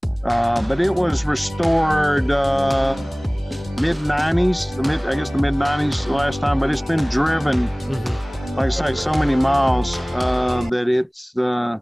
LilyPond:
<<
  \new Staff \with { instrumentName = "Analog polysynth" } { \time 4/4 \key g \major \tempo 4 = 112 r1 | r1 | <g d' g' b' g''>4. <g d' g' b' g''>4~ <g d' g' b' g''>16 <g d' g' b' g''>4~ <g d' g' b' g''>16 | <g d' g' b' g''>4. <g d' g' b' g''>2~ <g d' g' b' g''>8 |
<f c' f' a' f''>4. <f c' f' a' f''>4~ <f c' f' a' f''>16 <f c' f' a' f''>4~ <f c' f' a' f''>16 | }
  \new Staff \with { instrumentName = "String machine" } { \time 4/4 \key g \major << { <g g''>1~ | <g g''>1 | g'1 | a'1 |
<f c''>1 | } \\ { <d' b'>1~ | <d' b'>1 | <b d'>1~ | <b d'>1 |
f'1 | } >> }
  \new Staff \with { instrumentName = "Picked electric bass" } { \clef bass \time 4/4 \key g \major g,,16 r16 g,,16 g,,16 d,16 r16 d,16 d,16 g,,16 g,,16 g,,16 g,,16 g,,16 r16 g,,16 g,,16 | g,,16 r16 g,,16 g,,16 d,16 r16 d,16 d,16 g,,16 g,,16 g,,16 g,,16 g,,16 r16 g,,16 g,,16 | g,,16 r16 g,,16 g,,16 d,16 r16 d,16 d,16 g,,16 g,,16 g,,16 g,,16 g,,16 r16 g,,16 g,,16 | g,,16 r16 g,,16 g,,16 d,16 r16 d,16 d,16 g,,16 g,,16 g,,16 g,,16 g,,16 r16 g,,16 g,,16 |
f,,16 r16 f,,16 f,,16 c,16 r16 c,16 c,16 f,,16 f,,16 f,,16 f,,16 f,,16 r16 f,,16 f,,16 | }
  \new DrumStaff \with { instrumentName = "Drums" } \drummode { \time 4/4 <hh bd>16 hh16 <hc hh>16 hh16 <hc hh bd>16 hh16 hh16 hh16 <hh bd>16 hh16 hh16 hh16 <hc hh bd>16 hh16 hh16 hh16 | <hh bd>16 hh16 hh16 hh16 <hc hh bd>16 hh16 hh16 hh16 <hh bd>16 hh16 <hh sn>16 hh16 <hc hh bd sn>16 <hh sn>16 hh16 <hh sn>16 | <hh bd>16 hh16 hh16 hh16 <hc hh bd>16 hh16 hh16 hh16 <hh bd>16 hh16 <hc hh>16 hh16 <hc hh bd>16 hh16 hh16 hh16 | <hh bd>16 hh16 hh16 hh16 <hc hh bd>16 hh16 hh16 hh16 <hc hh bd>16 hh16 hh16 hh16 <hc hh bd>16 hh16 hh16 hh16 |
<hh bd>16 hh16 hh16 hh16 <hc hh bd>16 hh16 hh16 hh16 <hh bd>16 hh16 <hc hh>16 hh16 <hc hh bd>16 hh16 hh16 hh16 | }
>>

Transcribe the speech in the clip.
uh, but it was restored uh, mid '90s, the mid I guess the mid '90s the last time. But it's been driven, mm-hmm. like I say, so many miles uh, that it's